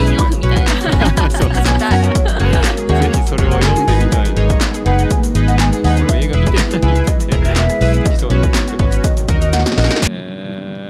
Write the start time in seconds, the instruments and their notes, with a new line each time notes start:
Already playing: fingered electric bass B1, glass harmonica G#3 E4 B4, analog polysynth E4 G#4 B4
0.07 synth pluck B3, closed hi-hat, shaker
0.18 synth pluck C#3, glass harmonica B3 F#4 C#5, flute B5, kick, closed hi-hat, shaker
0.32 synth pluck C#3, closed hi-hat, shaker
0.43 fingered electric bass B1, analog polysynth C#4 F#4 B4, synth pluck C#5, closed hi-hat
0.56 synth pluck C#5, flute F#5, kick, closed hi-hat, shaker
0.67 synth pluck B3, snare, clap, closed hi-hat, shaker
0.81 synth pluck F#4, closed hi-hat, shaker
0.92 fingered electric bass G#1, synth pluck B3, analog polysynth C#4 F#4 B4, flute G#5, kick, closed hi-hat
1.05 synth pluck C#5, closed hi-hat, shaker
1.17 synth pluck C#3, flute B5, kick, closed hi-hat, shaker
1.30 synth pluck C#3, closed hi-hat, shaker
1.42 fingered electric bass B1, analog polysynth C#4 F#4 C#5, synth pluck C#5, kick, closed hi-hat, shaker
1.55 synth pluck C#5, flute F#5, closed hi-hat, shaker
1.65 synth pluck B3, flute G#5, snare, clap, closed hi-hat, shaker
1.79 synth pluck F#4, closed hi-hat, shaker
1.91 fingered electric bass F#2, analog polysynth C#4 F#4 A#4, synth pluck C#5, flute F#5, open hi-hat
2.03 synth pluck B3, closed hi-hat, shaker
2.15 synth pluck F#3, glass harmonica G#3 A#4, flute C#5, kick, closed hi-hat, shaker
2.28 synth pluck F#3, closed hi-hat, shaker
2.40 fingered electric bass F#1, analog polysynth A#3 C#4 F#4 G#4 C#5, synth pluck F#5, closed hi-hat
2.53 synth pluck F#5, flute G#5, kick, closed hi-hat, shaker
2.64 synth pluck A#3, snare, clap, closed hi-hat, shaker
2.77 synth pluck G#4, closed hi-hat, shaker
2.89 fingered electric bass D#2, analog polysynth A#3 C#4 F#4 G#4 C#5, synth pluck A#3, flute F#5, closed hi-hat
3.02 synth pluck F#5, closed hi-hat, shaker
3.13 synth pluck F#3, flute G#5, kick, closed hi-hat, shaker
3.27 synth pluck F#3, closed hi-hat, shaker
3.38 fingered electric bass F#1, analog polysynth A#3 C#4 F#4 G#4 C#5, synth pluck F#5, kick, closed hi-hat, shaker
3.51 flute F#5, synth pluck F#5, closed hi-hat, shaker
3.62 synth pluck A#3, flute G#5, snare, clap, closed hi-hat, shaker
3.76 synth pluck G#4, closed hi-hat, shaker
3.87 fingered electric bass G#1, analog polysynth D#4 G#4 B4, glass harmonica D#4 B4, synth pluck D#5, open hi-hat
4.00 synth pluck B3, closed hi-hat, shaker
4.12 synth pluck D#3, flute G#5, kick, closed hi-hat, shaker
4.25 synth pluck D#3, closed hi-hat, shaker
4.37 fingered electric bass G#1, analog polysynth D#4 G#4 C#5, synth pluck D#5, closed hi-hat
4.50 flute D#5, synth pluck D#5, kick, closed hi-hat, shaker
4.61 synth pluck B3, snare, clap, closed hi-hat, shaker
4.74 synth pluck G#4, closed hi-hat, shaker
4.86 fingered electric bass F#1, synth pluck B3, analog polysynth D#4 G#4 B4, flute F#5, closed hi-hat
4.99 synth pluck D#5, closed hi-hat, shaker
5.10 synth pluck D#3, flute G#5, kick, closed hi-hat, shaker
5.23 synth pluck D#3, closed hi-hat, shaker
5.35 fingered electric bass G#1, analog polysynth D#4 G#4 B4, synth pluck D#5, closed hi-hat, shaker
5.48 synth pluck D#5, flute F#5, closed hi-hat, shaker
5.59 synth pluck B3, flute G#5, snare, clap, closed hi-hat, shaker
5.73 synth pluck G#4, closed hi-hat, shaker
5.84 fingered electric bass D#2, analog polysynth D#4 G#4 B4, synth pluck D#5, flute F#5, open hi-hat
5.97 synth pluck B3, closed hi-hat, shaker
6.09 synth pluck E3, glass harmonica E4, flute E5, kick, closed hi-hat, shaker
6.22 synth pluck E3, closed hi-hat, shaker
6.33 fingered electric bass E1, analog polysynth E4 G#4 B4, synth pluck E5, closed hi-hat
6.46 synth pluck E5, flute B5, kick, closed hi-hat, shaker
6.57 synth pluck B3, snare, clap, closed hi-hat, shaker
6.71 synth pluck G#4, closed hi-hat, shaker
6.82 fingered electric bass C#2, synth pluck B3, analog polysynth E4 G#4 B4, flute G#5, closed hi-hat
6.95 synth pluck E5, closed hi-hat, shaker
7.07 synth pluck E3, flute D#5, kick, closed hi-hat, shaker
7.20 synth pluck E3, closed hi-hat, shaker
7.31 fingered electric bass E1, analog polysynth E4 G#4 A#4, synth pluck E5, kick, closed hi-hat, shaker
7.45 flute E5, synth pluck E5, closed hi-hat, shaker
7.56 synth pluck B3, flute E5, snare, clap, closed hi-hat, shaker
7.69 synth pluck G#4, closed hi-hat, shaker
7.81 fingered electric bass B1, analog polysynth E4 G#4 B4, synth pluck E5, open hi-hat
7.93 synth pluck B3, closed hi-hat, shaker
8.05 synth pluck C#3, glass harmonica B3 F#4 C#5, flute D#5, kick, closed hi-hat, shaker
8.19 synth pluck C#3, closed hi-hat, shaker
8.30 fingered electric bass B1, analog polysynth C#4 F#4 B4, synth pluck C#5, closed hi-hat
8.43 flute C#5, synth pluck C#5, kick, closed hi-hat, shaker
8.54 synth pluck B3, snare, clap, closed hi-hat, shaker
8.68 synth pluck F#4, closed hi-hat, shaker
8.79 fingered electric bass G#1, synth pluck B3, analog polysynth C#4 F#4 B4, flute C#5, kick, closed hi-hat
8.92 synth pluck C#5, closed hi-hat, shaker
9.04 synth pluck D#3, glass harmonica A#3 D#5, flute D#5, kick, closed hi-hat, shaker
9.17 synth pluck D#3, closed hi-hat, shaker
9.28 fingered electric bass D#2, analog polysynth D#4 F#4 A#4, synth pluck D#5, kick, closed hi-hat, shaker
9.41 flute D#5, synth pluck D#5, closed hi-hat, shaker
9.53 synth pluck A#3, flute F#5, snare, closed hi-hat, shaker
9.60 snare
9.66 synth pluck F#4, snare, closed hi-hat, shaker
9.72 snare
9.77 fingered electric bass A#1, analog polysynth D#4 F#4 A#4, flute D#5, synth pluck D#5, snare, open hi-hat
9.84 snare
9.90 synth pluck A#3, snare, closed hi-hat, shaker
9.96 snare
10.02 analog polysynth G#3 D#4 F#4 B4, kick, closed hi-hat, downlifter